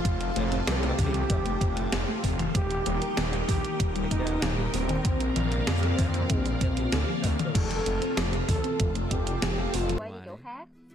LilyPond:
<<
  \new Staff \with { instrumentName = "Soft synth lead" } { \time 4/4 \key f \mixolydian \tempo 4 = 96 f'4 g'2. | g'4. g'8 r8 ees'8 r8 c'8~ | c'4 c'2. | a'4. a'8 r8 g'4 f'8 | }
  \new Staff \with { instrumentName = "String machine" } { \time 4/4 \key f \mixolydian <c' f' a'>1 | <ees' g' bes'>1 | <bes d'' f''>1 | <c' f' a'>1 | }
  \new Staff \with { instrumentName = "Synth arpeggio sound" } { \clef bass \time 4/4 \key f \mixolydian f16 r16 a16 c'16 f16 a16 r16 c'16 f16 a16 c'16 r16 f16 a16 c'16 f16 | ees16 r16 g16 bes16 ees16 g16 r16 bes16 ees16 g16 bes16 r16 ees16 g16 bes16 ees16 | d16 r16 f16 bes16 d16 f16 r16 bes16 d16 f16 bes16 r16 d16 f16 bes16 d16 | f16 r16 a16 c'16 f16 a16 r16 c'16 f16 a16 c'16 r16 f16 a16 c'16 f16 | }
  \new Staff \with { instrumentName = "Detuned saw bass" } { \clef bass \time 4/4 \key f \mixolydian f,,8 f,,8 c,8 c,8 f,,8 f,,8 f,,8 f,,8 | ees,,8 ees,,8 ees,,8 bes,,8 ees,,8 ees,,8 ees,,8 ees,,8 | bes,,8 bes,,8 f,8 f,8 bes,,8 bes,,8 d,8 d,8 | f,,8 f,,8 f,,8 c,8 f,,8 f,,8 f,,8 f,,8 | }
  \new DrumStaff \with { instrumentName = "Drums" } \drummode { \time 4/4 <hh bd>16 hh16 hh16 hh16 <hh sn>16 hh16 <hho bd toml>16 hh16 <hh bd>16 hh16 <hh bd>16 hh16 <hh sn>8 <hho bd>16 <hh toml>16 | <hh bd>16 hh16 hh16 hh16 <hh sn>16 hh16 <hho bd toml>16 hh16 <hh bd>16 hh16 <hh bd>16 hh16 <hh sn>8 hho16 hh16 | <hh bd>16 hh16 <hh toml>16 hh16 <hh sn>16 hh16 <hho bd toml>16 hh16 <hh bd>16 hh16 <hh bd>16 hh16 <hh sn>8 <hho bd>16 <hh toml>16 | <cymc hh bd>16 hh16 hh16 hh16 <hh sn>16 hh16 <hho bd toml>16 hh16 <hh bd>16 hh16 <hh bd>16 hh16 <hh sn>8 hho16 hh16 | }
>>